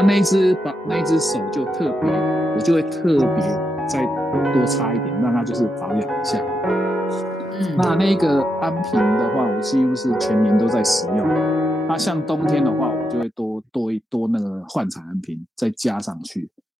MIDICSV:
0, 0, Header, 1, 2, 480
1, 0, Start_track
1, 0, Key_signature, 5, "minor"
1, 0, Tempo, 769231
1, 1267, Time_signature, 6, 3, 24, 8
1, 8254, End_track
2, 0, Start_track
2, 0, Title_t, "Grand piano"
2, 0, Program_c, 0, 0
2, 0, Control_c, 0, 64, 127
2, 0, Note_on_c, 0, 56, 77
2, 0, Note_on_c, 0, 66, 67
2, 0, Note_on_c, 0, 70, 65
2, 0, Note_on_c, 0, 71, 83
2, 341, Note_off_c, 0, 56, 0
2, 349, Note_off_c, 0, 66, 0
2, 353, Note_off_c, 0, 70, 0
2, 360, Note_off_c, 0, 71, 0
2, 543, Note_on_c, 0, 56, 60
2, 556, Note_on_c, 0, 66, 55
2, 567, Note_on_c, 0, 70, 59
2, 579, Note_on_c, 0, 71, 69
2, 791, Note_off_c, 0, 66, 0
2, 794, Note_off_c, 0, 71, 0
2, 797, Note_off_c, 0, 70, 0
2, 800, Note_on_c, 0, 80, 49
2, 804, Note_on_c, 0, 71, 46
2, 1022, Note_off_c, 0, 80, 0
2, 1024, Note_off_c, 0, 71, 0
2, 1039, Note_on_c, 0, 78, 55
2, 1041, Note_on_c, 0, 70, 44
2, 1065, Note_off_c, 0, 56, 0
2, 1147, Note_off_c, 0, 78, 0
2, 1148, Note_off_c, 0, 70, 0
2, 1159, Note_on_c, 0, 75, 54
2, 1162, Note_on_c, 0, 66, 44
2, 1259, Note_on_c, 0, 51, 73
2, 1273, Note_on_c, 0, 63, 68
2, 1274, Control_c, 0, 64, 0
2, 1285, Note_on_c, 0, 65, 53
2, 1297, Note_on_c, 0, 73, 85
2, 1314, Note_off_c, 0, 66, 0
2, 1317, Note_off_c, 0, 65, 0
2, 1323, Note_on_c, 0, 66, 69
2, 1381, Note_off_c, 0, 75, 0
2, 1388, Control_c, 0, 64, 127
2, 1784, Note_off_c, 0, 51, 0
2, 1790, Note_off_c, 0, 63, 0
2, 1802, Note_off_c, 0, 73, 0
2, 1816, Note_off_c, 0, 66, 0
2, 1977, Note_on_c, 0, 51, 62
2, 1986, Note_on_c, 0, 63, 58
2, 2000, Note_on_c, 0, 66, 54
2, 2009, Note_on_c, 0, 73, 68
2, 2238, Note_off_c, 0, 73, 0
2, 2360, Note_on_c, 0, 80, 55
2, 2468, Note_off_c, 0, 80, 0
2, 2482, Note_on_c, 0, 82, 55
2, 2486, Note_on_c, 0, 73, 47
2, 2503, Note_off_c, 0, 51, 0
2, 2507, Note_off_c, 0, 63, 0
2, 2514, Note_off_c, 0, 66, 0
2, 2589, Note_off_c, 0, 82, 0
2, 2591, Note_off_c, 0, 73, 0
2, 2598, Note_on_c, 0, 78, 56
2, 2602, Note_on_c, 0, 70, 46
2, 2701, Note_on_c, 0, 49, 78
2, 2712, Note_on_c, 0, 61, 70
2, 2714, Control_c, 0, 64, 0
2, 2724, Note_on_c, 0, 65, 66
2, 2726, Note_off_c, 0, 70, 0
2, 2735, Note_on_c, 0, 70, 67
2, 2762, Note_off_c, 0, 70, 0
2, 2776, Note_on_c, 0, 71, 86
2, 2810, Control_c, 0, 64, 127
2, 2821, Note_off_c, 0, 78, 0
2, 3224, Note_off_c, 0, 49, 0
2, 3230, Note_off_c, 0, 61, 0
2, 3236, Note_off_c, 0, 65, 0
2, 3262, Note_off_c, 0, 71, 0
2, 3442, Note_on_c, 0, 73, 49
2, 3445, Note_on_c, 0, 65, 43
2, 3663, Note_off_c, 0, 73, 0
2, 3664, Note_off_c, 0, 65, 0
2, 3680, Note_on_c, 0, 77, 60
2, 3684, Note_on_c, 0, 68, 47
2, 3788, Note_off_c, 0, 77, 0
2, 3790, Note_off_c, 0, 68, 0
2, 3797, Note_on_c, 0, 80, 58
2, 3802, Note_on_c, 0, 71, 52
2, 3906, Note_off_c, 0, 80, 0
2, 3909, Note_off_c, 0, 71, 0
2, 3919, Note_on_c, 0, 77, 54
2, 3923, Note_on_c, 0, 68, 47
2, 4027, Note_off_c, 0, 77, 0
2, 4030, Note_off_c, 0, 68, 0
2, 4040, Note_on_c, 0, 80, 49
2, 4043, Note_on_c, 0, 71, 46
2, 4141, Note_on_c, 0, 54, 78
2, 4156, Control_c, 0, 64, 0
2, 4156, Note_on_c, 0, 64, 70
2, 4166, Note_on_c, 0, 68, 75
2, 4178, Note_on_c, 0, 70, 87
2, 4262, Note_off_c, 0, 80, 0
2, 4264, Note_off_c, 0, 71, 0
2, 4269, Control_c, 0, 64, 127
2, 4664, Note_off_c, 0, 54, 0
2, 4672, Note_off_c, 0, 64, 0
2, 4677, Note_off_c, 0, 68, 0
2, 4683, Note_off_c, 0, 70, 0
2, 4861, Note_on_c, 0, 54, 65
2, 4875, Note_on_c, 0, 64, 57
2, 4883, Note_on_c, 0, 68, 56
2, 4898, Note_on_c, 0, 73, 67
2, 5119, Note_on_c, 0, 80, 52
2, 5123, Note_off_c, 0, 73, 0
2, 5227, Note_off_c, 0, 80, 0
2, 5237, Note_on_c, 0, 82, 55
2, 5240, Note_on_c, 0, 73, 51
2, 5385, Note_off_c, 0, 54, 0
2, 5391, Note_off_c, 0, 64, 0
2, 5396, Note_off_c, 0, 68, 0
2, 5460, Note_off_c, 0, 82, 0
2, 5462, Note_off_c, 0, 73, 0
2, 5469, Note_on_c, 0, 80, 52
2, 5572, Note_on_c, 0, 56, 72
2, 5585, Note_on_c, 0, 66, 71
2, 5595, Control_c, 0, 64, 0
2, 5597, Note_on_c, 0, 70, 72
2, 5610, Note_on_c, 0, 71, 83
2, 5696, Note_off_c, 0, 80, 0
2, 5703, Control_c, 0, 64, 127
2, 6100, Note_off_c, 0, 56, 0
2, 6106, Note_off_c, 0, 66, 0
2, 6113, Note_off_c, 0, 70, 0
2, 6119, Note_off_c, 0, 71, 0
2, 6294, Note_on_c, 0, 56, 64
2, 6307, Note_on_c, 0, 66, 59
2, 6320, Note_on_c, 0, 70, 56
2, 6331, Note_on_c, 0, 71, 54
2, 6359, Note_off_c, 0, 71, 0
2, 6371, Note_on_c, 0, 73, 66
2, 6544, Note_off_c, 0, 70, 0
2, 6547, Note_off_c, 0, 66, 0
2, 6550, Note_on_c, 0, 78, 52
2, 6553, Note_on_c, 0, 70, 45
2, 6579, Note_off_c, 0, 73, 0
2, 6663, Note_off_c, 0, 78, 0
2, 6664, Note_off_c, 0, 70, 0
2, 6668, Note_on_c, 0, 80, 57
2, 6670, Note_on_c, 0, 71, 53
2, 6782, Note_off_c, 0, 80, 0
2, 6783, Note_off_c, 0, 71, 0
2, 6785, Note_on_c, 0, 78, 55
2, 6790, Note_on_c, 0, 70, 49
2, 6821, Note_off_c, 0, 56, 0
2, 6900, Note_off_c, 0, 78, 0
2, 6902, Note_off_c, 0, 70, 0
2, 6912, Note_on_c, 0, 75, 53
2, 6915, Note_on_c, 0, 66, 44
2, 7011, Note_on_c, 0, 51, 73
2, 7023, Note_on_c, 0, 63, 73
2, 7024, Note_off_c, 0, 66, 0
2, 7033, Note_on_c, 0, 66, 70
2, 7036, Control_c, 0, 64, 0
2, 7048, Note_on_c, 0, 71, 71
2, 7078, Note_off_c, 0, 71, 0
2, 7086, Note_on_c, 0, 73, 81
2, 7138, Note_off_c, 0, 75, 0
2, 7138, Control_c, 0, 64, 127
2, 7540, Note_off_c, 0, 51, 0
2, 7546, Note_off_c, 0, 63, 0
2, 7551, Note_off_c, 0, 66, 0
2, 7577, Note_off_c, 0, 73, 0
2, 7738, Note_on_c, 0, 51, 63
2, 7749, Note_on_c, 0, 63, 59
2, 7762, Note_on_c, 0, 66, 58
2, 7775, Note_on_c, 0, 73, 71
2, 7993, Note_off_c, 0, 66, 0
2, 7999, Note_on_c, 0, 75, 55
2, 8001, Note_off_c, 0, 73, 0
2, 8003, Note_on_c, 0, 66, 46
2, 8108, Note_off_c, 0, 75, 0
2, 8109, Note_off_c, 0, 66, 0
2, 8114, Note_on_c, 0, 73, 59
2, 8225, Note_off_c, 0, 73, 0
2, 8254, Note_off_c, 0, 51, 0
2, 8254, Note_off_c, 0, 63, 0
2, 8254, End_track
0, 0, End_of_file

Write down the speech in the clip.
那一只把那一只手就特别，我就会特别再多擦一点，让它就是保养一下。嗯，那那个安瓶的话，我几乎是全年都在使用。那像冬天的话，我就会多多一多那个焕产安瓶再加上去。